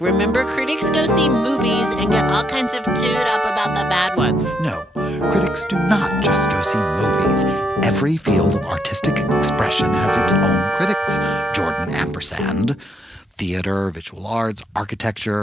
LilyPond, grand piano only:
\new Staff \with { instrumentName = "Grand piano" } { \clef bass \time 4/4 \key g \minor \tempo 4 = 117 <ees, ees g bes g'>8 r4 <bes,, bes, ees g bes g'>8 <c, c ees bes c' g'>8 r8 <g,, g, ees bes c' g'>8 r32 b,,32 c,32 cis,32 | <d, d fis a fis'>8 r4 <a,, a, d fis a fis'>8 r4 <d, d fis a fis'>8 r8 | <a,, a, d fis a fis'>8 r4 <d, d fis a fis'>8 <d, d f bes f'>8 r8 <d, d f bes f'>8 r32 b,,32 c,32 cis,32 | <d, d g b g'>8 r4 <d, d g b g'>8 <c, c ees c' d' g'>8 r8 <g,, g, ees c' d' g'>8 r8 |
<cis, cis e a cis' g'>8 r4 <cis, cis e a cis' g'>8 <d, d a c' fis'>8 r8 <a,, a, d a c' fis'>8 r32 e,32 f,32 fis,32 | <g,, g, d g bes g'>8 r4 <d, d g bes g'>8 r4 <d, d a c' fis'>8 r8 | <g, bes d' g'>8 r2. r8 | }